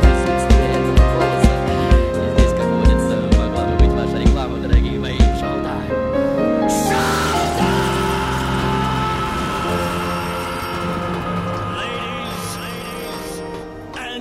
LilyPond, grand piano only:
<<
  \new Staff \with { instrumentName = "Grand piano" } { \time 4/4 \key c \phrygian \tempo 4 = 126 <f' g' c'' f''>8 <f' g' c'' f''>8 <f' g' c'' f''>8 <f' g' c'' f''>8 <f' g' c'' ees''>8 <f' g' c'' f''>8 <f' g' c'' f'' g''>8 <f' g' c'' f''>8 | <c' c''>4 <c' c''>8 <bes bes'>8 <c' c''>4 <ees' ees''>8 <f' f''>8~ | <f' f''>2~ <f' f''>8 r8 <f' f''>8 <ees' ees''>8~ | <ees' ees''>8 <c' c''>8 <des' des''>8 <ees' ees''>8 <aes' aes''>8 <g' g''>4 <f' f''>8~ |
<f' f''>2. r4 | <f' a' c''>1~ | <f' a' c''>1 | }
  \new Staff \with { instrumentName = "Grand piano" } { \clef bass \time 4/4 \key c \phrygian <c, c>1 | r8 <f, c aes>8 r2. | <des f aes>4. r2 r8 | r4. <ees aes bes>4. r4 |
<c f g>8 r2. r8 | f,1~ | f,1 | }
>>